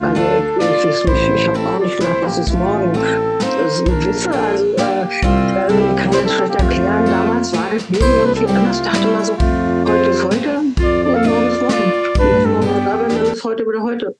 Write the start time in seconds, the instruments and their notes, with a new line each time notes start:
Already playing: tuba D2, clarinet A3, flugelhorn F4
0.14 steel-string acoustic guitar A3 D4 F4, clarinet D4, flugelhorn A4, ride
0.59 steel-string acoustic guitar A3 D4 F4, clarinet F4, flugelhorn D5, snare, ride
1.07 tuba A1, clarinet E4, flugelhorn C5, kick, ride
1.54 steel-string acoustic guitar A3 C4 E4, clarinet C4, flugelhorn A4, ride
1.80 clarinet F4, flugelhorn D5
1.99 tuba C2, steel-string acoustic guitar A3 C4 E4, clarinet E4, snare, ride
2.04 flugelhorn C5
2.25 tuba A1, clarinet A#3, flugelhorn G4
2.46 tuba A1, clarinet A3, flugelhorn F4, kick, ride
2.93 steel-string acoustic guitar A3 C4 F4, clarinet C4, flugelhorn A4, ride
3.40 steel-string acoustic guitar A3 C4 F4, flugelhorn C5, snare, ride
3.44 clarinet D#4
3.86 tuba A#1, clarinet D4, flugelhorn A#4, kick, ride
4.31 steel-string acoustic guitar A#3 D4 F4, flugelhorn A4, ride
4.36 clarinet D4
4.77 steel-string acoustic guitar A#3 D4 F4, clarinet A#3, flugelhorn G4, snare, ride
5.02 clarinet A#3, flugelhorn G4
5.22 tuba C2, steel-string acoustic guitar G3 C4 F4, clarinet C4, flugelhorn F4, kick, ride
5.68 tuba C2, steel-string acoustic guitar G3 C4 E4, clarinet C4, flugelhorn A4, ride
5.80 clarinet A#3, flugelhorn G4
6.03 clarinet A#3, flugelhorn G4
6.12 steel-string acoustic guitar G3 C4 E4, clarinet E4, flugelhorn C5, snare, ride
6.25 clarinet C4, flugelhorn A4
6.49 clarinet A#3, flugelhorn G4
6.59 tuba F2, clarinet A3, flugelhorn F4, kick, ride
7.06 steel-string acoustic guitar A3 C4 F4, ride
7.53 steel-string acoustic guitar A3 C4 F4, snare, ride
7.78 snare
7.93 snare
8.00 tuba C2, clarinet E4, flugelhorn C5, kick, crash
8.25 clarinet D4, flugelhorn B4
8.36 clarinet C4, flugelhorn A4
8.46 steel-string acoustic guitar G3 C4 E4, clarinet C4, flugelhorn G4, ride
8.66 clarinet A3, flugelhorn F4
8.89 clarinet G3, flugelhorn E4, snare, ride
8.95 steel-string acoustic guitar G3 C4 E4
9.19 ride
9.36 tuba F2, clarinet A3, flugelhorn F4, kick, ride
9.85 steel-string acoustic guitar A3 C4 F4, clarinet F4, flugelhorn C5, ride
10.31 steel-string acoustic guitar A3 C4 F4, snare, ride
10.56 ride
10.77 tuba F2, clarinet F4, kick, ride
10.83 flugelhorn D5
11.04 clarinet F4, flugelhorn D5
11.14 clarinet A4, flugelhorn F5
11.22 steel-string acoustic guitar A3 D4 F4, clarinet F4, ride
11.27 flugelhorn D5
11.69 steel-string acoustic guitar A3 D4 F4, clarinet F4, flugelhorn D5, snare, ride
11.93 ride
12.14 tuba G2, kick, ride
12.19 clarinet D4, flugelhorn B4
12.45 clarinet C4, flugelhorn A4
12.62 steel-string acoustic guitar B3 D4 G4, ride
12.66 clarinet B3, flugelhorn G4
12.88 tuba F2
13.09 tuba E2, steel-string acoustic guitar B3 D4 G4, snare
13.14 clarinet D4, flugelhorn A4
13.24 snare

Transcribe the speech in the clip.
Also ich, ich weiß nicht, ich habe auch nicht gedacht, was ist morgen. Das wisse, also, äh, also ich kann das schlecht erklären. Damals war das Leben irgendwie anders. Ich dachte mal so, heute ist heute und morgen ist morgen. Und wenn ich mhm. morgen mal da bin, dann ist heute wieder heute.